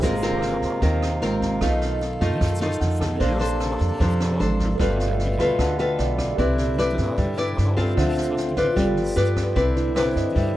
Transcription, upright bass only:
0.03 G#1
0.62 D#2
0.82 D#2
1.22 G#1
1.61 B1
2.21 F#2
2.41 F#2
2.81 F2
3.21 A#1
3.80 F2
4.00 F2
4.40 G#1
4.80 G1
5.39 D2
5.59 D2
5.99 B1
6.38 C2
6.98 G2
7.18 G2
7.58 G2
7.97 D2
8.57 A1
8.77 G1
9.17 G2
9.56 C2
10.16 G2
10.36 G2

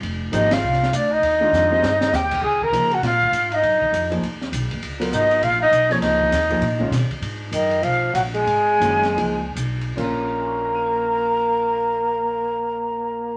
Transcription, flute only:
0.35 D#5
0.53 F5
0.96 D5
1.13 D#5
2.15 G5
2.45 G#5
2.65 A#5
2.95 F#5
3.06 F5
3.55 D#5
5.15 D#5
5.44 F5
5.62 D#5
5.92 C#5
6.03 D#5
7.54 D#5
7.84 F5
8.16 F#5
8.35 G#5
10.00 A#5

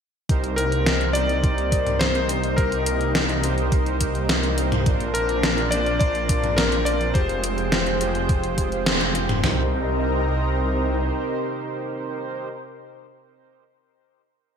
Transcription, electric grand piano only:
0.56 A#4
1.13 D5
1.99 C5
2.56 A#4
5.14 A#4
5.71 D5
5.99 D5
6.57 A#4
6.85 D5
7.14 C5

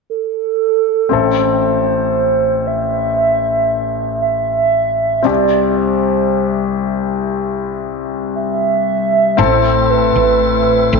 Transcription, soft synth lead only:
0.10 A4
1.13 C5
2.67 E5
4.22 E5
5.26 D5
5.70 D5
5.76 C5
8.36 E5
9.39 C5
9.90 B4
10.94 A4

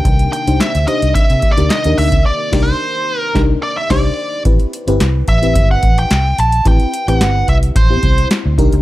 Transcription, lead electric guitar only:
Already playing: G5
0.33 G5
0.61 E5
0.88 D#5
1.15 E5
1.52 D5
1.71 D#5
1.98 E5
2.26 D5
2.63 C5
3.20 A#4
3.63 D5
3.77 E5
3.91 D5
5.29 E5
5.71 F#5
5.99 G5
6.40 A5
6.68 G5
7.09 F#5
7.49 E5
7.76 C5

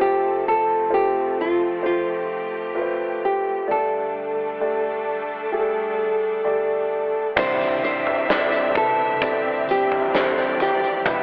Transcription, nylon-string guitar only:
0.01 G4
0.48 A4
0.94 G4
1.41 F4
1.86 F4
3.25 G4
3.71 A4
7.39 C5
7.85 C5
8.77 A4
9.71 G4
10.62 G4

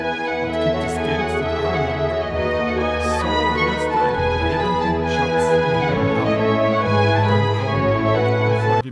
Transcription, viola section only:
Already playing: B4
0.52 A4
0.99 G#4
2.35 F#4
2.80 D#5
3.25 B4
4.59 G#4
5.04 B4
5.95 A4
6.40 C#5
6.84 B4
7.28 G#4
7.72 C#5
8.16 B4
8.60 A4

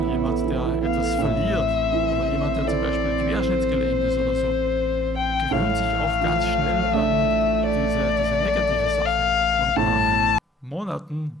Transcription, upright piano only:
Already playing: A2 E3 B3 E4 A4 B4
0.08 B3
0.26 A4
0.44 E3
0.64 E4
0.82 B3
1.01 A4
1.19 A2
1.92 E3
2.65 C4 E4 A4
5.51 A2
6.21 F3
6.94 A3 D4 A4
9.76 A2

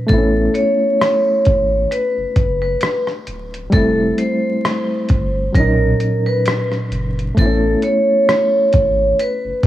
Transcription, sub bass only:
0.09 A1
1.47 G#1
2.17 F#1
2.36 F#1
3.28 D1
3.73 F1
5.10 G1
5.55 B1
6.91 F#1
7.37 A1
8.74 G#1
9.45 F#1

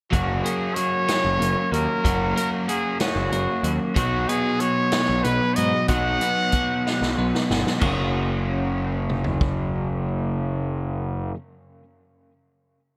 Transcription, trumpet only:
0.12 F#4
0.43 G#4
0.75 C#5
1.72 A#4
2.36 A#4
2.69 G#4
3.01 F#4
3.97 F#4
4.29 G#4
4.61 C#5
5.24 B4
5.56 D#5
5.89 F#5

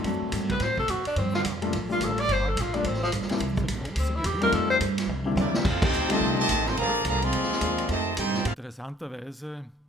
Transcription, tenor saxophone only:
0.51 B4
0.63 C5
0.79 A4
0.90 F#4
1.07 D4
1.17 C4
1.35 F4
1.92 F4
2.04 A4
2.20 D5
2.32 C5
2.48 A4
2.61 F4
2.74 D4
2.86 C4
3.03 F3
3.99 C4
4.15 E4
4.25 G4
4.43 A#4
4.53 A4
4.70 C5

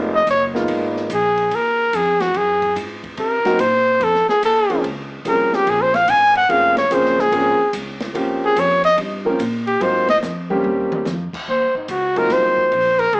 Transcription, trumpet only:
0.15 D#5
0.31 C#5
1.14 G#4
1.55 A#4
1.96 G#4
2.21 F#4
2.37 G#4
3.19 A#4
3.60 C5
4.04 A4
4.29 G#4
4.45 A4
5.29 A#4
5.55 G4
5.69 G#4
5.82 C5
5.96 F5
6.10 G#5
6.37 F#5
6.50 F5
6.78 C#5
6.94 C5
7.21 G#4
8.45 G#4
8.60 C#5
8.85 D#5
9.67 G4
9.82 C5
10.10 D#5
11.49 C5
11.77 D#4
11.91 F#4
12.18 A#4
12.33 C5
13.00 A#4
13.15 G#4

